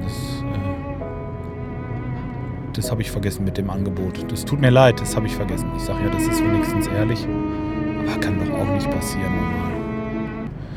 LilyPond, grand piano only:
\new Staff \with { instrumentName = "Grand piano" } { \time 4/4 \key e \major \tempo 4 = 69 b,,8 b,8 <gis' b' e''>8 gis'8 b,,8 fis,8 <fis' b' dis''>8 fis'8 | e,8 <gis b e'>8 <gis b e'>8 <gis b e'>8 b,8 <gis b e'>8 <gis b e'>8 <gis b e'>8 | cis,8 <a e'>8 <a e'>8 <a e'>8 cis,8 <a e'>8 <a e'>8 <a e'>8 | }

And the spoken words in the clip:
Das, äh, das habe ich vergessen mit dem Angebot. Das tut mir leid, das habe ich vergessen. Ich sage ja, das ist wenigstens ehrlich. Aber kann doch auch nicht passieren normal.